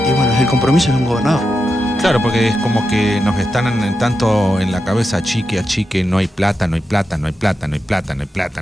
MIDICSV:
0, 0, Header, 1, 5, 480
1, 0, Start_track
1, 0, Key_signature, 5, "minor"
1, 0, Tempo, 1372998
1, 396, Time_signature, 6, 3, 24, 8
1, 396, Tempo, 1301518
1, 876, Tempo, 1263158
1, 1836, Tempo, 1312910
1, 2968, End_track
2, 0, Start_track
2, 0, Title_t, "Violin"
2, 0, Program_c, 0, 40
2, 0, Note_on_c, 0, 79, 80
2, 395, Note_off_c, 0, 79, 0
2, 397, Note_on_c, 0, 80, 65
2, 2049, Note_off_c, 0, 80, 0
2, 2968, End_track
3, 0, Start_track
3, 0, Title_t, "Grand piano"
3, 0, Program_c, 1, 0
3, 0, Control_c, 1, 64, 127
3, 0, Note_on_c, 1, 39, 55
3, 0, Note_on_c, 1, 61, 41
3, 0, Note_on_c, 1, 63, 40
3, 0, Note_on_c, 1, 70, 38
3, 383, Note_off_c, 1, 61, 0
3, 384, Note_off_c, 1, 39, 0
3, 385, Note_off_c, 1, 63, 0
3, 386, Note_off_c, 1, 70, 0
3, 397, Note_on_c, 1, 44, 42
3, 404, Control_c, 1, 64, 0
3, 424, Note_on_c, 1, 56, 41
3, 450, Note_on_c, 1, 59, 44
3, 476, Note_on_c, 1, 63, 45
3, 488, Control_c, 1, 64, 127
3, 502, Note_on_c, 1, 68, 45
3, 527, Note_on_c, 1, 75, 43
3, 2050, Note_off_c, 1, 44, 0
3, 2076, Note_off_c, 1, 56, 0
3, 2102, Note_off_c, 1, 59, 0
3, 2127, Note_off_c, 1, 63, 0
3, 2154, Note_off_c, 1, 68, 0
3, 2178, Note_off_c, 1, 75, 0
3, 2968, End_track
4, 0, Start_track
4, 0, Title_t, "Viola"
4, 0, Program_c, 2, 41
4, 396, Note_on_c, 2, 59, 54
4, 2048, Note_off_c, 2, 59, 0
4, 2968, End_track
5, 0, Start_track
5, 0, Title_t, "Cello"
5, 0, Program_c, 3, 42
5, 0, Note_on_c, 3, 55, 64
5, 380, Note_off_c, 3, 55, 0
5, 396, Note_on_c, 3, 56, 58
5, 2049, Note_off_c, 3, 56, 0
5, 2968, End_track
0, 0, End_of_file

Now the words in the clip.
Y bueno, es el compromiso de un gobernador. Claro, porque es como que nos están en- tanto en la cabeza chique a chique, no hay plata, no hay plata, no hay plata, no hay plata, no hay plata,